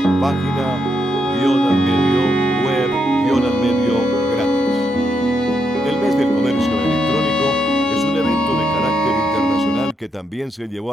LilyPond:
<<
  \new Staff \with { instrumentName = "Violin" } { \time 4/4 \key cis \minor \tempo 4 = 73 gis'1 | b'1 | cis''2 cis''2 | }
  \new Staff \with { instrumentName = "Cello" } { \time 4/4 \key cis \minor a4. cis'8 fis'4. dis'8 | cis'2 b4 cis'4 | b4. cis'8 dis'4. gis8 | }
  \new Staff \with { instrumentName = "Upright piano" } { \clef bass \time 4/4 \key cis \minor \tuplet 3/2 { fis,8 cis8 gis'8 fis'8 gis'8 cis'8 fis,8 cis8 gis8 fis'8 gis'8 cis'8 } | \tuplet 3/2 { e,8 b,8 gis8 gis'8 cis'8 gis8 e,8 b,8 gis8 gis'8 cis'8 gis8 } | \tuplet 3/2 { dis,8 dis8 gis8 gis'8 cis'8 gis8 dis,8 dis8 gis8 gis'8 cis'8 gis8 } | }
>>